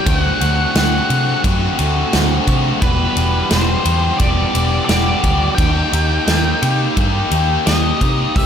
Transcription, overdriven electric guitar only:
0.05 0.74 D3 loud
0.05 0.42 A3 loud
0.05 0.41 C4 loud
0.05 0.39 F#4 loud
0.40 0.75 A3 soft
0.40 0.76 C4 medium
0.40 0.77 F#4 medium
0.75 1.42 D3 medium
0.75 1.11 A3 medium
0.75 1.10 C4 medium
0.75 1.08 F#4 medium
1.09 1.44 A3 medium
1.09 1.45 C4 medium
1.09 1.45 F#4 medium
1.44 2.11 D3 medium
1.44 1.80 A3 medium
1.44 1.79 C4 loud
1.44 1.78 F#4 loud
1.79 2.13 A3 medium
1.79 2.14 C4 medium
1.79 2.15 F#4 medium
2.12 2.80 D3 medium
2.12 2.49 A3 medium
2.12 2.47 C4 medium
2.12 2.46 F#4 medium
2.47 2.81 A3 medium
2.47 2.80 C4 medium
2.47 2.80 F#4 medium
2.81 3.51 E2 loud
2.81 3.51 B2 medium
2.81 3.18 E3 medium
2.81 3.18 G3 medium
2.81 3.16 B3 loud
2.81 3.16 G4 loud
3.16 3.49 E3 medium
3.16 3.51 G3 medium
3.16 3.51 B3 medium
3.16 3.53 G4 medium
3.50 3.87 E3 medium
3.50 3.86 G3 medium
3.50 3.85 B3 medium
3.50 3.84 G4 medium
3.84 4.19 E3 medium
3.84 4.21 G3 medium
3.84 4.21 B3 medium
3.84 4.22 G4 medium
4.19 4.89 E2 medium
4.19 4.89 B2 medium
4.19 4.56 E3 loud
4.19 4.55 G3 loud
4.19 4.54 B3 loud
4.19 4.54 G4 loud
4.54 4.87 E3 medium
4.54 4.89 G3 medium
4.54 4.89 B3 medium
4.54 4.91 G4 medium
4.88 5.25 E3 medium
4.88 5.25 G3 medium
4.88 5.23 B3 medium
4.88 5.23 G4 medium
5.23 5.57 E3 medium
5.23 5.58 G3 medium
5.23 5.57 B3 medium
5.23 5.60 G4 medium
5.57 6.25 D#3 loud
5.57 5.94 A#3 loud
5.57 5.93 D#4 loud
5.57 5.91 G4 loud
5.93 6.26 A#3 soft
5.93 6.28 D#4 medium
5.93 6.29 G4 medium
6.26 6.95 D#3 medium
6.26 6.64 A#3 medium
6.26 6.62 D#4 medium
6.26 6.61 G4 medium
6.62 6.96 A#3 soft
6.62 6.97 D#4 medium
6.62 6.98 G4 medium
6.96 7.64 D#3 medium
6.96 7.33 A#3 medium
6.96 7.32 D#4 medium
6.96 7.30 G4 loud
7.31 7.66 A#3 medium
7.31 7.67 D#4 medium
7.31 7.68 G4 medium
7.66 8.33 D#3 medium
7.66 8.02 A#3 medium
7.66 8.01 D#4 medium
7.66 8.00 G4 medium
8.01 8.35 A#3 medium
8.01 8.34 D#4 medium
8.01 8.34 G4 medium
8.36 8.45 C3 loud
8.36 8.45 G3 medium
8.36 8.45 C4 loud
8.36 8.45 E4 loud
8.36 8.45 G4 loud

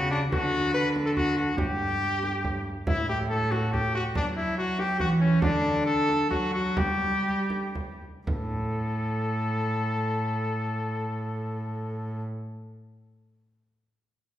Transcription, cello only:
0.00 0.31 C#3 medium
0.31 1.57 D3 medium
1.59 2.66 G2 medium
2.88 4.12 A2 medium
4.16 5.02 F#3 medium
5.00 5.43 E3 medium
5.43 6.29 D3 medium
6.31 6.79 F#3 medium
6.77 8.03 G3 medium
8.27 12.22 A2 medium

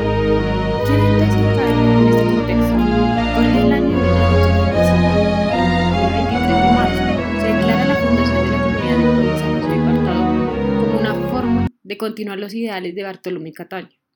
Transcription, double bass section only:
0.00 0.70 G#1 soft
0.80 1.50 G#1 soft
1.60 2.29 A#1 soft
2.38 3.06 A#1 soft
3.16 3.84 A#1 soft
3.93 4.63 F1 soft
4.73 5.42 F1 soft
5.52 6.24 F1 soft
6.33 7.07 E1 soft
7.17 7.89 E1 soft
7.98 8.70 E1 soft
8.79 9.54 D#2 soft
9.64 10.40 D#2 soft
10.50 11.31 C#2 soft
11.42 11.67 F#1 soft

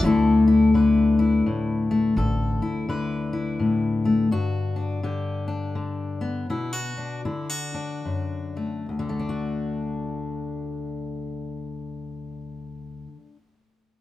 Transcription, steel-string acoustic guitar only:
0.03 2.16 D2 medium
0.03 0.74 D3 medium
0.03 1.90 A3 medium
0.03 0.47 E4 medium
0.03 0.75 A4 medium
0.48 1.19 E4 medium
0.74 2.87 D3 medium
0.74 2.14 B4 medium
1.19 2.14 E4 soft
1.46 2.17 A2 soft
1.91 2.14 A3 soft
2.17 4.30 D2 medium
2.17 2.88 A4 medium
2.62 3.32 E4 medium
2.89 5.02 D3 medium
2.89 4.28 B4 medium
3.33 4.28 E4 soft
3.59 4.30 A2 soft
4.05 4.28 A3 soft
4.31 6.46 G2 medium
4.31 5.04 F#4 medium
4.76 5.47 D4 soft
5.03 5.74 D3 medium
5.03 6.47 G4 soft
5.48 6.53 D4 soft
5.75 6.46 D3 medium
6.21 6.46 B3 soft
6.50 7.26 B2 medium
6.50 6.73 E4 medium
6.73 7.25 F#4 soft
6.97 7.73 D4 soft
7.25 8.98 D3 soft
7.25 7.49 E4 soft
7.49 8.89 F#4 soft
7.74 8.86 D4 soft
8.05 8.86 F#2 soft
8.57 8.86 A3 soft
8.89 13.06 D2 medium
8.99 13.16 D3 soft
9.09 13.26 A3 soft
9.19 13.36 D4 soft
9.29 13.46 F#4 soft

